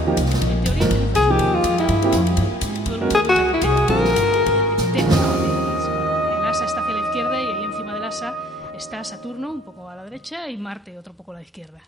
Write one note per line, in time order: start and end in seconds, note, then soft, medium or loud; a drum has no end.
0.00 0.17 D#2 medium
0.07 0.16 F3 medium
0.07 0.16 A#3 medium
0.07 0.16 D#4 medium
0.07 0.17 G4 medium
0.17 0.41 C2 medium
0.17 kick soft
0.17 hi-hat pedal medium
0.17 ride medium
0.26 snare soft
0.31 snare soft
0.31 ride medium
0.41 0.65 A#1 medium
0.41 kick soft
0.41 ride medium
0.66 0.90 F1 medium
0.66 kick soft
0.66 hi-hat pedal medium
0.66 ride medium
0.80 0.89 G#2 medium
0.80 0.89 F3 medium
0.80 0.90 A#3 medium
0.80 0.89 D#4 medium
0.80 0.90 A#4 medium
0.80 snare medium
0.91 1.14 G#1 medium
0.91 kick soft
0.91 ride medium
1.15 1.39 C2 medium
1.15 1.32 G#4 loud
1.15 kick soft
1.15 hi-hat pedal medium
1.15 ride medium
1.30 1.62 F3 medium
1.30 1.63 A#3 medium
1.30 1.62 D#4 medium
1.30 1.63 G4 medium
1.30 1.56 G4 medium
1.39 1.63 D#2 medium
1.39 kick soft
1.39 ride medium
1.55 1.79 F4 medium
1.64 1.88 F2 medium
1.64 kick soft
1.64 hi-hat pedal medium
1.64 ride medium
1.78 2.25 E4 medium
1.78 ride soft
1.88 2.12 G2 medium
1.88 kick soft
1.88 ride medium
2.02 2.13 A#3 medium
2.02 2.13 C4 medium
2.02 2.13 E4 medium
2.02 2.13 G4 medium
2.02 ride soft
2.12 2.37 F2 medium
2.12 kick soft
2.12 hi-hat pedal medium
2.12 ride medium
2.27 ride soft
2.37 2.51 G2 medium
2.37 kick soft
2.37 ride medium
2.52 muted upright bass stroke soft
2.61 2.86 G#2 medium
2.61 kick soft
2.61 hi-hat pedal medium
2.61 ride medium
2.75 ride soft
2.86 3.10 F#2 medium
2.86 kick soft
2.86 ride medium
3.01 3.10 G#3 medium
3.01 3.10 C#4 medium
3.01 3.10 F#4 medium
3.01 3.10 A#4 medium
3.10 3.35 D#2 medium
3.10 kick soft
3.10 hi-hat pedal medium
3.10 ride medium
3.15 3.20 G#4 medium
3.25 ride soft
3.29 3.51 F#4 medium
3.36 3.61 C#2 medium
3.36 kick soft
3.36 ride medium
3.54 3.65 E4 medium
3.62 3.88 C2 medium
3.62 3.89 G#4 medium
3.62 kick soft
3.62 hi-hat pedal medium
3.62 ride medium
3.77 ride soft
3.88 4.16 A#1 medium
3.88 4.04 D3 medium
3.88 4.04 G3 medium
3.88 4.04 C4 medium
3.88 4.04 F4 medium
3.88 4.74 A#4 medium
3.88 kick soft
3.88 ride medium
4.05 snare soft
4.16 4.45 G1 medium
4.16 kick soft
4.16 hi-hat pedal medium
4.16 ride medium
4.34 ride soft
4.46 4.77 G#1 medium
4.46 kick soft
4.46 ride medium
4.78 5.10 A#1 medium
4.78 snare soft
4.78 hi-hat pedal medium
4.97 5.07 D#3 medium
4.97 5.10 G#3 soft
4.97 5.10 C#4 soft
4.97 5.10 F4 medium
4.97 snare medium
5.06 9.39 D#2 medium
5.06 9.40 D#3 medium
5.11 9.38 D#2 medium
5.11 9.42 F3 medium
5.11 9.43 C4 medium
5.11 8.69 D#5 medium
5.11 snare medium
5.11 floor tom medium
5.11 open hi-hat medium
5.15 9.44 C#4 medium
5.15 9.45 G4 medium